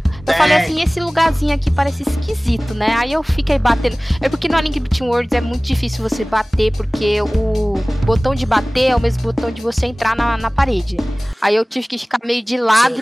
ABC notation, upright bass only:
X:1
M:4/4
L:1/8
Q:1/4=148
K:F#phr
V:1 name="Upright bass" clef=bass
F,,,2 A,,, F,,, A,,,2 F,,,2 | E,,2 D,, C,, B,,,2 E,,,2 | F,,,2 A,,, F,,, A,,,2 F,,,2 | E,,2 D,, C,, B,,,2 E,,,2 |
F,,,2 C,,2 A,,,2 F,,,2 | E,,,2 G,,, A,,, B,,,2 D,,2 | F,,,2 A,,, F,,, A,,,2 F,,,2 |]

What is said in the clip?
Eu Tem. falei assim, esse lugarzinho aqui parece esquisito, né? Aí eu fiquei batendo. É porque no Link Between Worlds é muito difícil você bater, porque o botão de bater é o mesmo botão de você entrar na, na parede. Aí eu tive que ficar meio de lado Sim.